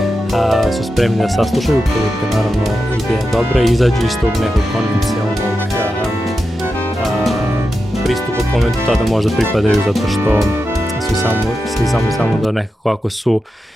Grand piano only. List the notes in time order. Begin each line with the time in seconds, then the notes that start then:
Already playing: G3 D4 F#4 D5
0.18 F#4
0.33 B4
0.53 D5
0.63 F#3 C4 E4 C5
1.20 F5
1.33 F#5